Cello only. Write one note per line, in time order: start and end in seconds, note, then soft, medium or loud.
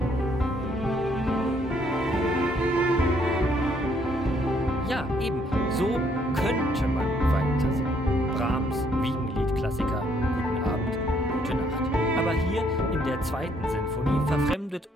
0.00 0.42 B3 medium
1.28 1.72 C4 medium
1.71 2.16 E4 medium
2.14 2.56 F4 medium
2.57 3.01 F4 medium
2.99 3.20 E4 medium
3.21 3.43 E4 medium
3.42 3.86 D4 medium
3.85 5.32 C4 medium
5.54 5.76 A3 medium
5.75 5.97 B3 medium
5.96 6.40 C4 medium
6.39 6.61 E4 medium
6.60 6.80 D4 medium
6.81 7.02 C4 medium
7.01 7.45 A3 medium
7.44 7.66 B3 medium
7.64 9.36 C4 medium
10.02 10.62 B3 medium
10.66 11.10 A3 medium
11.09 11.46 B3 medium
11.44 11.52 D4 medium
11.51 11.95 C4 medium
11.93 12.36 E4 medium
14.28 14.53 D4 medium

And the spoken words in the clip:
Ja, eben, so könnte man weiter singen. Brahms Wiegenlied-Klassiker Guten Abend, gute Nacht. Aber hier in der zweiten Sinfonie verfremdet